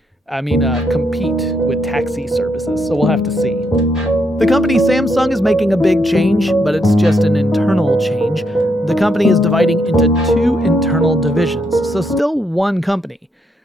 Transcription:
0.51 D#2
0.87 B4
1.23 D#4
1.59 B4
1.96 A#4
2.31 B4
2.67 D#4
3.02 G#3
3.37 B4
3.72 D#2
4.06 C#5
4.41 E4
4.75 C#5
5.10 B4
5.45 C#5
5.80 E4
6.15 G3
6.48 C#5
6.83 G#2
7.17 B4
7.52 D#4
7.87 B4
8.21 A#4
8.55 B4
8.90 D#4
9.25 G#3
9.59 B4
9.94 D#2
10.28 A#4
10.64 C#4
11.01 A#4
11.37 G#4
11.73 A#4
12.10 C#4

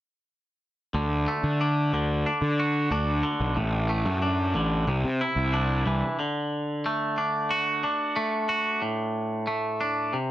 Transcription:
0.94 D2 D3
1.28 A3
1.43 D3
1.61 D4
1.92 D2 D3
2.26 D4
2.41 D3
2.59 F#4
2.91 D2 D4
3.23 D3
3.40 B1
3.56 A1 A2
3.90 A3
4.05 F#2
4.22 D4
4.54 A1 D3
4.87 C2 C3
5.04 C3
5.21 E4
5.36 C2
5.53 D4
5.86 C2 E3
6.19 D3
6.86 A3
7.18 D4
7.50 F#4
7.84 D4
8.16 A3
8.49 F#4
8.82 A2
9.47 A3
9.81 D4
10.13 C3

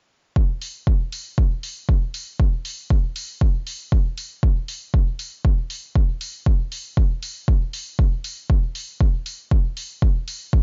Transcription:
0.36 kick
0.62 open hi-hat
0.87 kick
1.12 open hi-hat
1.38 kick
1.63 open hi-hat
1.89 kick
2.14 open hi-hat
2.40 kick
2.65 open hi-hat
2.90 kick
3.16 open hi-hat
3.41 kick
3.67 open hi-hat
3.92 kick
4.18 open hi-hat
4.43 kick
4.68 open hi-hat
4.94 kick
5.19 open hi-hat
5.45 kick
5.70 open hi-hat
5.96 kick
6.21 open hi-hat
6.46 kick
6.72 open hi-hat
6.97 kick
7.23 open hi-hat
7.48 kick
7.73 open hi-hat
7.99 kick
8.24 open hi-hat
8.50 kick
8.75 open hi-hat
9.01 kick
9.26 open hi-hat
9.51 kick
9.77 open hi-hat
10.02 kick
10.28 open hi-hat
10.53 kick

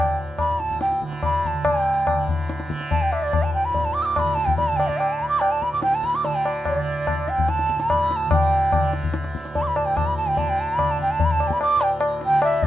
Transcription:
Already playing: D2 A2 D3 G5
0.38 B5, tabla na, tabla ge
0.50 A2
0.59 A5, tabla te
0.70 tabla ge
0.81 G5, tabla te
0.92 tabla te
1.02 D3, tabla ke
1.13 tabla te
1.23 B5, tabla na, tabla ge
1.44 A5, tabla ge
1.53 D3
1.65 A2 G5, tabla na, tabla ge
2.07 tabla na, tabla ge
2.16 D3
2.28 tabla ge
2.49 tabla te
2.60 tabla te
2.67 D3, tabla ke
2.81 tabla te
2.91 A5, tabla tin, tabla ge
3.02 G5
3.12 E5, tabla na
3.17 D2
3.23 D5
3.33 tabla na, tabla ge
3.43 A5
3.54 G5
3.65 B5
3.70 A2
3.74 tabla tin, tabla ge
3.85 A5
3.94 D6
4.02 D6 E6
4.15 D6, tabla na, tabla ge
4.19 D3 B5
4.35 A5, tabla te
4.45 G5, tabla ge
4.57 B5, tabla tin, tabla ge
4.68 D3 A5
4.76 G5, tabla na
4.88 D5, tabla ke
4.98 G5, tabla na
5.09 A5
5.20 D2 B5
5.29 D6
5.40 G5, tabla na
5.51 A5
5.62 B5, tabla ke
5.72 A2 D6
5.82 G5, tabla te
5.93 A5, tabla te
6.03 B5, tabla ke
6.14 D6, tabla te
6.24 D3 A5, tabla tin
6.35 G5
6.45 tabla na
6.65 D5, tabla na, tabla ge
6.75 D3
7.07 tabla na, tabla ge
7.25 D2, tabla te
7.29 G5
7.38 tabla ge
7.48 A5, tabla te
7.59 tabla te
7.69 tabla ke
7.76 A2, tabla te
7.80 B5
7.90 tabla na, tabla ge
8.11 B5, tabla te
8.16 A5
8.26 D3
8.31 G5, tabla na, tabla ge
8.72 D3, tabla na, tabla ge
8.93 tabla te
9.04 tabla ge
9.14 tabla te
9.24 D2, tabla te
9.35 tabla ke
9.45 tabla te
9.55 A5, tabla tin, tabla ge
9.62 D6
9.67 B5
9.76 A2 A5, tabla na
9.86 G5
9.97 A5, tabla na, tabla ge
10.06 B5
10.17 A5
10.25 D3 G5
10.37 A5, tabla tin, tabla ge
10.49 G5
10.60 A5
10.69 B5
10.76 D3, tabla na, tabla ge
10.91 A5
10.99 G5, tabla ge
11.11 A5
11.20 B5, tabla tin, tabla ge
11.26 D2
11.31 A5
11.40 A5, tabla na
11.48 G5, tabla ke
11.53 B5
11.61 D6, tabla na
11.76 A2
11.81 G5, tabla na
12.01 tabla na
12.21 tabla te
12.26 D3 G5
12.42 E5, tabla na
12.62 tabla tin, tabla ge

